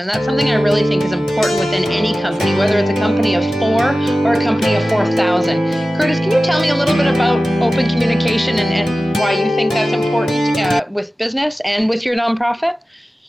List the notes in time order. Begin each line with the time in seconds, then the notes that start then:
0.14 D2
0.41 D3
0.71 A3
1.01 D3
1.28 D4
1.43 F4
1.58 D3
1.86 E2
2.14 F2
2.40 G2 D3 B3 D4 G4
2.68 D3
2.96 B3
3.23 D3
3.52 D4
3.79 D3
4.07 B3
4.35 D4
4.62 A2 E3 C4 E4
4.89 E3
5.17 C4
5.44 E3
5.72 E4
6.01 E3
6.31 C4
6.60 E4
6.87 E2 E3 G3 B3 G4
7.15 E3
7.45 G3
7.72 E3
8.00 B3
8.28 E3
8.58 G3
8.87 B3
9.15 D2 G4
9.70 D3 F4
10.02 A3
10.28 D4
10.55 D4
10.64 E4
10.70 D4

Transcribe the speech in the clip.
And that's something I really think is important within any company, whether it's a company of four or a company of 4,000. Curtis, can you tell me a little bit about open communication and, and why you think that's important uh, with business and with your nonprofit?